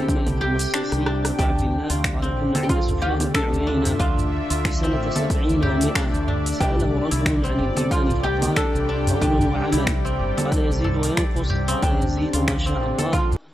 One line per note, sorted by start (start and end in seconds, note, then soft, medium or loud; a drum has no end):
0.00 1.39 C3 medium
0.00 2.22 C4 medium
0.00 2.46 C4 medium
0.00 0.73 D4 medium
0.00 0.69 E4 medium
0.00 1.39 E4 medium
0.00 1.96 E4 medium
0.00 0.15 G4 medium
0.00 3.07 G4 medium
0.00 2.13 A4 medium
0.00 3.40 G5 medium
0.09 kick loud
0.09 shaker medium
0.27 0.65 C2 medium
0.27 open hi-hat soft
0.27 low conga medium
0.27 shaker soft
0.41 2.76 G4 loud
0.59 open hi-hat medium
0.59 shaker medium
0.74 1.06 D4 medium
0.74 finger snap medium
0.74 shaker medium
0.92 1.30 C2 medium
0.92 cross-stick soft
0.92 open hi-hat soft
0.92 shaker soft
1.06 1.39 D4 medium
1.06 cross-stick medium
1.25 cross-stick medium
1.25 open hi-hat medium
1.25 shaker medium
1.38 1.78 D2 loud
1.38 6.60 D3 medium
1.38 3.34 D4 medium
1.38 2.62 G4 medium
1.38 kick loud
1.38 open hi-hat soft
1.38 shaker medium
1.58 udu medium
1.58 shaker soft
1.90 2.37 D2 medium
1.90 4.42 F4 medium
1.90 open hi-hat medium
1.90 shaker medium
2.04 finger snap loud
2.04 kick medium
2.04 open hi-hat soft
2.04 shaker medium
2.12 6.61 A3 medium
2.12 13.37 D5 medium
2.22 4.83 C4 medium
2.22 shaker soft
2.37 2.48 A1 medium
2.55 4.75 A4 medium
2.55 open hi-hat medium
2.55 low conga medium
2.55 shaker medium
2.63 2.69 G4 medium
2.69 3.00 F4 loud
2.69 kick loud
2.69 open hi-hat soft
2.69 shaker medium
2.86 3.26 D2 medium
2.86 6.61 F4 medium
2.86 8.15 E5 medium
2.86 udu medium
2.86 shaker soft
3.02 5.37 G4 medium
3.02 3.34 G4 loud
3.20 open hi-hat medium
3.20 low conga medium
3.20 shaker medium
3.34 3.66 D4 loud
3.34 4.00 A4 loud
3.34 finger snap loud
3.34 kick loud
3.34 open hi-hat soft
3.34 shaker medium
3.53 3.91 D2 medium
3.53 shaker soft
3.67 3.99 D4 medium
3.85 open hi-hat medium
3.85 udu medium
3.85 shaker medium
3.99 4.39 D2 medium
3.99 5.95 D4 medium
3.99 5.26 F4 medium
3.99 kick loud
3.99 open hi-hat soft
3.99 shaker medium
4.17 udu medium
4.17 shaker soft
4.50 4.97 D2 medium
4.50 7.03 F4 medium
4.50 open hi-hat medium
4.50 shaker medium
4.65 finger snap loud
4.65 kick loud
4.65 open hi-hat soft
4.65 shaker medium
4.83 7.43 C4 medium
4.83 shaker soft
4.97 5.08 A1 medium
5.16 7.35 A4 medium
5.16 open hi-hat medium
5.16 low conga medium
5.16 shaker medium
5.30 kick loud
5.30 open hi-hat soft
5.30 shaker medium
5.48 5.86 D2 medium
5.48 shaker soft
5.62 7.98 G4 loud
5.62 udu medium
5.81 open hi-hat medium
5.81 shaker medium
5.95 6.27 D4 medium
5.95 finger snap loud
5.95 kick loud
5.95 open hi-hat soft
5.95 shaker medium
6.14 6.52 D2 loud
6.14 shaker soft
6.28 6.60 D4 medium
6.28 udu loud
6.46 open hi-hat medium
6.46 shaker medium
6.60 7.00 C2 medium
6.60 11.82 C3 medium
6.60 8.56 D4 medium
6.60 7.91 G4 loud
6.60 kick loud
6.60 open hi-hat soft
6.60 shaker medium
6.79 udu medium
6.79 shaker soft
7.07 11.82 G3 medium
7.07 13.10 G5 medium
7.11 7.60 C2 medium
7.11 9.72 E4 medium
7.11 open hi-hat medium
7.11 shaker medium
7.26 finger snap loud
7.26 kick loud
7.26 open hi-hat soft
7.26 shaker medium
7.41 10.04 C4 medium
7.41 11.82 G4 medium
7.41 shaker soft
7.58 7.69 G1 medium
7.76 9.96 A4 medium
7.76 open hi-hat medium
7.76 low conga medium
7.76 shaker medium
7.91 8.24 F4 medium
7.91 kick loud
7.91 open hi-hat soft
7.91 shaker medium
8.09 8.47 C2 medium
8.09 udu medium
8.09 shaker soft
8.23 10.59 G4 medium
8.23 8.54 G4 loud
8.42 open hi-hat medium
8.42 low conga medium
8.42 shaker medium
8.56 8.88 D4 loud
8.56 9.21 A4 loud
8.56 finger snap loud
8.56 kick loud
8.56 open hi-hat soft
8.56 shaker medium
8.75 9.12 C2 loud
8.75 shaker soft
8.89 9.21 D4 medium
9.07 open hi-hat medium
9.07 udu loud
9.07 shaker medium
9.21 9.61 C2 medium
9.21 11.82 D4 medium
9.21 11.46 G4 loud
9.21 kick loud
9.21 open hi-hat soft
9.21 shaker medium
9.39 udu loud
9.39 shaker soft
9.72 10.21 C2 medium
9.72 12.33 E4 medium
9.72 open hi-hat medium
9.72 shaker medium
9.87 finger snap loud
9.87 kick loud
9.87 open hi-hat soft
9.87 shaker medium
10.05 11.68 C4 medium
10.05 shaker soft
10.19 10.30 G1 medium
10.37 10.84 A4 medium
10.37 open hi-hat medium
10.37 low conga medium
10.37 shaker medium
10.52 kick loud
10.52 open hi-hat soft
10.52 shaker medium
10.70 11.08 C2 medium
10.70 shaker soft
10.84 12.98 A4 medium
10.84 udu loud
11.03 open hi-hat medium
11.03 shaker medium
11.17 13.02 D5 medium
11.17 finger snap loud
11.17 kick loud
11.17 open hi-hat soft
11.17 shaker medium
11.35 11.73 C2 medium
11.35 shaker soft
11.50 13.37 G4 medium
11.50 udu loud
11.68 12.66 C4 loud
11.68 open hi-hat soft
11.68 shaker medium
11.82 12.22 D2 medium
11.82 13.37 D3 medium
11.82 13.37 D4 medium
11.82 13.12 G4 loud
11.82 kick loud
11.82 open hi-hat soft
11.82 shaker medium
12.00 udu medium
12.00 shaker soft
12.33 12.80 D2 medium
12.33 13.37 F4 medium
12.33 open hi-hat medium
12.33 shaker medium
12.48 finger snap medium
12.48 kick loud
12.48 open hi-hat soft
12.48 shaker medium
12.57 13.37 A3 medium
12.66 13.37 C4 medium
12.66 13.37 F4 loud
12.66 shaker soft
12.80 12.91 A1 loud
12.98 13.37 A4 medium
12.98 open hi-hat medium
12.98 low conga medium
12.98 shaker medium
13.13 13.37 F4 loud
13.13 kick loud
13.13 open hi-hat soft
13.13 shaker medium
13.31 13.37 D2 medium
13.31 udu medium
13.31 shaker soft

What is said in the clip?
الملك المصيصي أبو عبد الله قال كنا عند سفيان بن عيينة في سنة سبعين ومائة فسأله رجل عن الإيمان فقال قول وعمل. قال يزيد وينقص. قال يزيد ما شاء الله